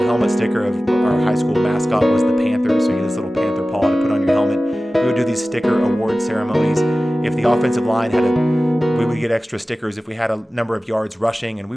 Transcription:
Already playing: B3 F#4 A#4
0.21 G#3
0.87 B3 F#4 A#4
1.11 D#3
1.55 B3 F#4 A#4
2.01 B3 D#4 A#4 C#5
2.69 D#4 A#4 C#5
2.91 F#3
3.36 D#4 A#4 C#5
3.82 C#4 E4 B4 D#5
4.28 E4 B4 D#5
4.73 G#3
4.94 E4 B4 D#5
5.64 G#3 B3 F#4 A#4
6.08 B3 F#4 A#4
6.54 D#3 B3 F#4 A#4
6.76 B3 F#4 A#4
7.44 G#3 B3 F#4 A#4
8.13 B3 F#4 A#4
8.36 D#3
8.81 B3 F#4 A#4

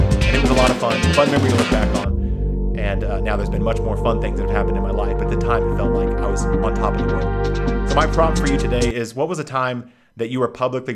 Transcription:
Already playing: G2 G3 F4 A4 C5
0.11 kick, ride, high bongo, shaker
0.21 G1 G3, kick, ride, shaker
0.34 A#3, ride, high bongo, high conga, shaker
0.44 snare, ride
0.51 snare, ride
0.56 G1 C4, snare, ride, shaker
0.62 snare, ride
0.67 snare, clap, ride, high bongo, shaker
0.80 shaker
0.90 F3, ride, high bongo, high conga
1.03 E2, low conga, shaker
1.13 A#3, ride, shaker
1.26 snare, high bongo, shaker
1.36 G2, snare, ride
1.43 snare, ride
1.48 G2, snare, ride, high bongo, high conga, shaker
1.54 snare, ride
1.59 F3, snare, clap, ride, shaker
1.71 G1, snare, ride, shaker
1.82 A#1, ride, high bongo, low conga
1.95 snare, shaker
2.04 G1 G3 F4 A4 A#4, sub drop, shaker
2.17 A#3
2.40 C4, shaker
2.51 shaker
2.64 shaker
2.74 F3
2.86 shaker
2.97 A#3, shaker
3.09 shaker
3.32 shaker
3.43 F3, shaker
3.55 shaker
3.78 shaker
3.88 G3, shaker
4.01 A#3, shaker
4.24 C4, shaker
4.34 shaker
4.47 shaker
4.57 F3
4.70 shaker
4.80 A#3, shaker
4.93 shaker
5.15 shaker
5.26 F3, shaker
5.38 shaker
5.61 shaker
5.71 G3 G4, high bongo, shaker
5.84 A#3, high conga, shaker
5.95 high bongo
6.07 C4, shaker
6.17 shaker
6.30 high bongo, shaker
6.40 F3, high conga
6.52 high bongo, low conga, shaker
6.63 A#3, shaker
6.75 shaker
6.86 high bongo
6.98 high conga, shaker
7.08 F3, high bongo, shaker
7.21 shaker
7.44 high bongo, shaker
7.54 G3, shaker
7.67 A#3, high bongo, high conga, shaker
7.89 C4, shaker
8.00 high bongo, shaker
8.13 shaker
8.23 F3, high bongo, high conga
8.36 low conga, shaker
8.46 A#3, shaker
8.58 high bongo, shaker
8.81 high bongo, high conga, shaker

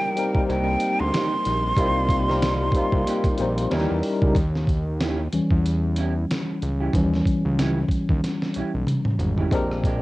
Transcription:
Already playing: C3 G3 A#3 C4 D#4 A#4 G5
0.16 G3 A#3 C4 D#4 A#4, closed hi-hat
0.34 G3 A#3 C4 D#4 A#4, kick
0.44 C5
0.49 C2 A#3 D#4 G4 G5, closed hi-hat
0.80 closed hi-hat
1.00 D2 C6
1.13 A#3 D#4 G4, snare, closed hi-hat
1.45 A#1, closed hi-hat
1.77 C2 G3 A#3 C4 D#4 F4, kick, closed hi-hat
2.09 kick, closed hi-hat
2.28 G3 A#3 C4 D#4 A#4, snare
2.42 snare, closed hi-hat
2.72 C2 G3 A#3, kick, closed hi-hat
2.76 C4 D#4 F4
2.92 C2, kick
3.06 A#3 D#4 G4, closed hi-hat
3.24 kick, closed hi-hat
3.38 A#1 G3 A#3 C4 D#4 C5, closed hi-hat
3.58 closed hi-hat
3.71 D#2 D#3 E3 G3 C#4 D#4 E4 G4 A#4, snare, closed hi-hat
3.91 E2
4.03 open hi-hat
4.22 C#2, kick
4.35 D#2, kick, closed hi-hat
4.55 snare
4.67 kick, closed hi-hat
5.00 C#4 E4 G4, snare, closed hi-hat
5.33 E2 E3 G3 C#4, closed hi-hat
5.51 E2, kick
5.66 closed hi-hat
5.96 C#4 E4 G4, closed hi-hat
6.30 snare, closed hi-hat
6.62 C#2, closed hi-hat
6.80 C#4 E4 G4
6.93 D#2 E3 G3 C#4, kick, closed hi-hat
7.13 snare
7.25 kick, closed hi-hat
7.45 C#2
7.59 C#4 E4 G4, snare, closed hi-hat
7.88 D#2, kick, closed hi-hat
8.09 D#2, kick
8.24 snare, closed hi-hat
8.42 snare
8.54 B1 C#4 E4 G4, closed hi-hat
8.74 B1
8.87 closed hi-hat, mid tom
9.05 mid tom
9.19 G#1, closed hi-hat, floor tom
9.38 C#4 E4 G4, floor tom
9.51 A#1 G#3 C4 D4 G4 A#4, kick, closed hi-hat
9.71 cross-stick
9.84 G#3 D4 G4, kick, closed hi-hat

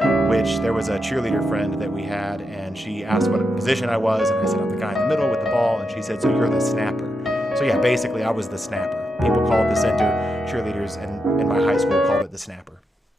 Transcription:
0.01 D#2 C#3 G3 E4 E5
0.05 G4 C#5
1.29 C#3 E3 D#4
3.09 G#2 F#3
3.16 A#3
3.20 B3
4.19 C#5
4.42 F#3 G#3 A#3
4.95 D#5
5.20 C#5
5.46 D#5
6.23 B2 A3 C#4 D#4
6.51 C#5
7.26 D#5
7.51 C#5
7.71 B3 D5
7.75 D#4 D#5
8.76 D#5
9.19 E2 B2
9.23 G#3 A#3
9.28 D#4 F#4
9.52 E5
9.76 D#5
10.00 F#5
11.24 C#3 A#3 E4 G#4
11.55 A#4
11.74 B4
11.91 C#5
12.11 D5

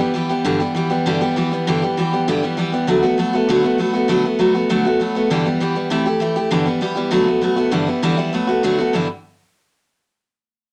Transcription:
0.00 E3 G3 B3 G4
0.14 E3 G3 B3 G4
0.29 E3 G3 B3 G4
0.45 G2 D3 E3 G3 B3 G4
0.60 E3 G3 B3 G4
0.75 E3 G3 B3 G4
0.90 E3 G3 B3 G4
1.06 G2 D3 E3 G3 B3 G4
1.21 E3 G3 B3 G4
1.36 E3 G3 B3 G4
1.52 E3 G3 B3 G4
1.67 G2 D3 E3 G3 B3 G4
1.82 E3 G3 B3 G4
1.97 E3 G3 B3 G4
2.13 E3 G3 B3 G4
2.28 G2 D3 E3 G3 B3 G4
2.43 E3 G3 B3 G4
2.57 E3 G3 B3 G4
2.72 E3 G3 B3 G4
2.87 D3 F#3 A3 B3 F#4
3.03 A3 B3 F#4
3.18 F#3 A3 B3 F#4
3.33 A3 B3 F#4
3.49 D3 F#3 A3 B3 F#4
3.63 A3 B3 F#4
3.78 F#3 A3 B3 F#4
3.93 A3 B3 F#4
4.08 D3 F#3 A3 B3 F#4
4.24 A3 B3 F#4
4.39 F#3 A3 B3 F#4
4.55 A3 B3 F#4
4.69 D3 F#3 A3 B3 F#4
4.85 A3 B3 F#4
5.00 F#3 A3 B3 F#4
5.15 A3 B3 F#4
5.30 G2 D3 E3 G3 B3 G4
5.45 E3 G3 B3 G4
5.60 E3 G3 B3 G4
5.75 E3 G3 B3 G4
5.90 C3 E3 A3 E4 G4
6.06 A3 E4 G4
6.20 E3 A3 E4 G4
6.36 A3 E4 G4
6.51 G2 D3 E3 G3 B3 G4
6.66 E3 G3 B3 G4
6.81 E3 G3 B3 G4
6.96 E3 G3 B3 G4
7.11 D3 F#3 A3 B3 F#4
7.26 A3 B3 F#4
7.41 F#3 A3 B3 F#4
7.56 A3 B3 F#4
7.71 G2 D3 E3 G3 B3 E4
7.87 E3 G3 B3 E4
8.02 G2 D3 E3 G3 B3 E4
8.17 E3 G3 B3 E4
8.33 F#3 A3 B3 F#4
8.47 A3 B3 F#4
8.63 D3 F#3 A3 B3 F#4
8.78 A3 B3 F#4
8.93 G2 D3 E3 G3 B3 E4

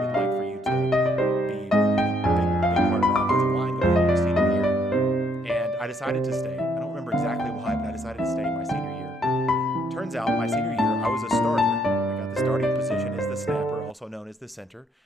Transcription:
Already playing: B2 D#5
0.14 G3 D4 G4 F5
0.66 C3 G5
0.92 D#5
1.06 D5
1.18 G3 D#4 G4 C5
1.71 G#2 C4 D#4 G#4 D#5
1.98 G5
2.24 F2 C4 D4 G#4 G#5
2.63 F5
2.76 G2 B3 D4 F4 G5
3.03 B5
3.16 D6
3.29 C3 G3 C4 D#4 C6
3.81 F2 G#3 C4 F4 C5
3.96 D#5
4.09 D5
4.36 G2 G3 B3 D4 D#5
4.63 D5
4.92 C3 C4 D#4 C5
5.50 D5
6.06 C3 C4 C5
6.32 D5
6.58 E3 E5
7.12 D3 B3 F5
7.40 G5
7.66 D2 F5
8.18 E3 C4 E5
8.44 F5
8.69 D3 G5
9.22 C3 C4 A5
9.48 B5
9.75 E3
10.27 A#2 D4 G5
10.52 F5
10.78 A2 D4 A5
11.05 C6
11.31 A#2 D4 A#5
11.58 A5
11.84 G2 D5
12.36 C3 D#4 C5
12.63 D5
12.90 G2 D#5
13.18 C5
13.47 D3 D4 A4

